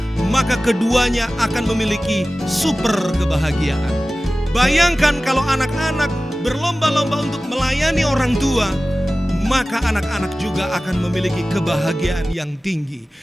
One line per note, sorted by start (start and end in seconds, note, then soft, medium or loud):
0.00 0.63 A1 medium
0.00 0.51 A2 medium
0.00 0.14 E4 medium
0.00 0.18 E4 medium
0.16 0.52 E3 medium
0.16 0.53 A3 medium
0.16 0.53 C#4 loud
0.16 0.54 E4 loud
0.16 0.29 A4 medium
0.16 0.30 A4 medium
0.29 0.38 F4 medium
0.29 0.37 G#4 medium
0.37 0.88 F#4 medium
0.37 0.87 A4 medium
0.53 0.89 E3 medium
0.53 0.90 A3 medium
0.53 0.90 C#4 medium
0.53 0.90 E4 loud
0.90 1.19 E1 medium
0.90 1.62 E2 loud
0.90 1.13 F#4 medium
0.90 1.10 A4 medium
1.13 1.47 E4 medium
1.28 1.59 A1 medium
1.28 1.63 E3 medium
1.28 1.64 A3 medium
1.28 1.65 C#4 medium
1.28 1.65 E4 loud
1.50 1.64 A4 medium
1.50 1.65 A4 loud
1.64 1.97 G#1 medium
1.64 2.00 E3 medium
1.64 2.01 A3 medium
1.64 2.01 C#4 medium
1.64 2.02 E4 medium
1.64 1.84 E5 medium
1.64 1.85 E5 loud
1.87 2.02 C#5 medium
1.87 2.02 C#5 loud
2.02 2.86 F#1 medium
2.02 2.73 F#2 medium
2.02 2.24 C#5 loud
2.02 2.23 C#5 medium
2.24 2.40 E5 medium
2.24 2.41 E5 medium
2.39 2.75 E3 medium
2.39 2.75 A3 medium
2.39 2.75 C#4 medium
2.39 2.76 F#4 medium
2.39 2.60 F#5 medium
2.39 2.61 F#5 loud
2.61 2.76 E5 loud
2.61 2.77 E5 medium
2.76 3.12 E3 medium
2.76 3.12 A3 medium
2.76 3.13 C#4 medium
2.76 3.13 F#4 medium
2.76 2.92 E5 medium
2.76 2.92 E5 loud
2.93 2.97 B4 medium
2.93 2.99 D5 medium
2.97 3.12 C#5 loud
2.97 3.14 C#5 medium
3.13 3.97 C#2 medium
3.13 3.85 C#3 medium
3.13 3.35 C#5 loud
3.13 3.33 C#5 medium
3.34 3.51 E5 medium
3.34 3.50 E5 medium
3.51 3.86 E3 medium
3.51 3.87 A3 medium
3.51 3.87 C#4 medium
3.51 3.88 F#4 medium
3.51 3.74 F#5 medium
3.51 3.72 F#5 loud
3.72 3.89 E5 loud
3.72 3.90 E5 medium
3.87 4.08 E3 medium
3.87 4.08 A3 medium
3.87 4.08 C#4 medium
3.87 4.07 F#4 medium
3.87 4.10 C#5 loud
3.87 4.09 C#5 medium
4.08 4.25 C#4 medium
4.08 4.24 F#4 medium
4.08 4.24 A4 medium
4.08 4.25 A4 medium
4.24 5.09 E1 medium
4.24 4.95 E2 medium
4.24 4.45 G#4 loud
4.24 4.46 G#4 medium
4.46 4.61 B4 medium
4.46 4.62 B4 medium
4.61 4.82 E3 medium
4.61 4.82 G#3 medium
4.61 4.82 B3 loud
4.61 4.81 F#4 medium
4.61 4.81 C#5 medium
4.61 4.82 E5 medium
4.83 4.99 B3 medium
4.83 4.99 F#4 medium
4.83 4.98 B4 medium
4.83 4.99 B4 medium
4.98 5.34 E3 medium
4.98 5.35 G#3 medium
4.98 5.35 B3 medium
4.98 5.35 F#4 medium
4.98 5.36 B4 medium
4.98 5.34 B4 medium
5.36 6.20 A1 medium
5.36 6.07 A2 medium
5.36 6.07 A4 medium
5.72 6.08 E3 medium
5.72 6.08 B3 medium
5.72 6.09 C#4 medium
5.72 6.09 E4 medium
6.09 6.30 E3 medium
6.09 6.30 B3 medium
6.09 6.30 C#4 medium
6.09 6.29 E4 medium
6.30 6.48 C#4 soft
6.30 6.46 E4 medium
6.30 6.48 A4 medium
6.47 7.31 A1 medium
6.47 7.18 A2 loud
6.47 6.86 B4 medium
6.83 7.19 E3 medium
6.83 7.20 A3 medium
6.83 7.20 C#4 loud
6.83 7.21 E4 loud
6.83 7.05 C#5 medium
7.07 7.12 C#5 medium
7.20 7.41 E3 medium
7.20 7.42 A3 medium
7.20 7.42 C#4 medium
7.20 7.40 E4 medium
7.20 7.43 E5 loud
7.41 7.59 C#4 medium
7.41 7.58 E4 medium
7.41 7.61 F#5 loud
7.58 7.87 E1 loud
7.58 8.30 E2 medium
7.58 7.81 E5 loud
7.81 8.18 C#5 medium
7.95 8.27 A1 medium
7.95 8.31 E3 medium
7.95 8.32 G#3 loud
7.95 8.32 B3 medium
7.95 8.32 E4 loud
8.18 8.33 B4 medium
8.33 8.65 G#1 medium
8.33 8.69 E3 medium
8.33 8.69 G#3 loud
8.33 8.69 B3 medium
8.33 8.70 E4 loud
8.33 8.53 G#4 medium
8.55 8.70 B4 loud
8.69 9.54 F#1 medium
8.69 9.42 F#2 medium
8.69 9.09 C#5 loud
9.07 9.43 B2 medium
9.07 9.28 E5 medium
9.29 9.45 E5 loud
9.44 9.80 C#3 medium
9.44 9.66 F#5 loud
9.66 9.82 A5 loud
9.81 10.65 D2 loud
9.81 10.15 D3 loud
9.81 10.01 F#5 loud
10.03 10.40 E5 medium
10.17 10.53 D3 medium
10.17 10.54 A3 loud
10.17 10.54 D4 medium
10.17 10.54 F#4 medium
10.40 10.55 D5 medium
10.54 10.90 D3 medium
10.54 10.91 A3 medium
10.54 10.91 D4 medium
10.54 10.92 F#4 medium
10.54 10.75 C#5 loud
10.76 10.93 D5 medium
10.92 11.76 A1 medium
10.92 11.64 A2 medium
10.92 11.13 E5 loud
11.13 11.29 C#5 medium
11.29 11.64 E3 medium
11.29 11.65 A3 medium
11.29 11.66 C#4 medium
11.29 11.66 E4 loud
11.29 11.50 F#5 medium
11.51 11.56 E5 medium
11.66 12.02 E3 medium
11.66 12.02 A3 medium
11.66 12.02 C#4 medium
11.66 12.03 E4 medium
11.66 11.86 C#5 loud
11.87 12.04 A4 medium
12.03 12.33 E1 medium
12.03 12.33 E2 loud
12.03 12.25 B4 loud
12.24 12.33 F#5 medium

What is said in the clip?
maka keduanya akan memiliki super kebahagiaan. Bayangkan kalau anak-anak berlomba-lomba untuk melayani orang tua, maka anak-anak juga akan memiliki kebahagiaan yang tinggi.